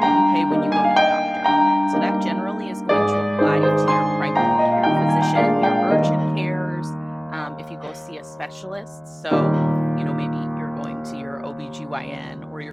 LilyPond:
<<
  \new Staff \with { instrumentName = "Grand piano" } { \time 3/4 \key ees \major \tempo 4 = 112 <g'' bes''>4. aes''16 f''16 <ees'' g''>4 | <g'' bes''>4. r4. | <aes' d''>4 <aes' c''>8 <aes' c''>8 <aes'' c'''>4 | <g'' bes''>8 ees''16 f''16 g''16 bes''16 aes''16 g''16 <d'' f''>8 g''16 f''16 |
<bes' ees''>2.~ | <bes' ees''>2 r4 | <ees, bes, g bes ees' g'>2.~ | <ees, bes, g bes ees' g'>2. | }
  \new Staff \with { instrumentName = "Grand piano" } { \clef bass \time 3/4 \key ees \major g,4 <g bes ees'>2 | g,4 <g bes ees'>2 | aes,4 <ees aes ees'>2 | bes,4 <ees g ees'>4 <bes, aes bes d'>4 |
<ees, g bes ees'>2.~ | <ees, g bes ees'>2. | r2. | r2. | }
>>